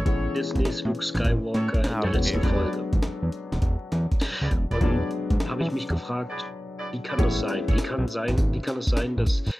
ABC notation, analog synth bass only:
X:1
M:4/4
L:1/16
Q:"Swing 16ths" 1/4=101
K:A
V:1 name="Analog synth bass" clef=bass
A,,,2 z C,, z A,, z A,,, A,,, z A,, z2 F,, E,,, ^D,,, | E,,,2 z G,,, z E,, z E,,, E,,, z E,, z2 C,, E,,, ^D,,, | E,,2 z G,, E, E, z E,, z8 | A,,,2 z G,,, z B,,, z A,,, G,,,2 z2 A,,, A,,, z G,,, |]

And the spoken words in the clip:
Disneys Luke Skywalker ah, in der okay. letzten Folge. Und habe ich mich gefragt, wie kann das sein? Wie kann, sein? wie kann es sein, dass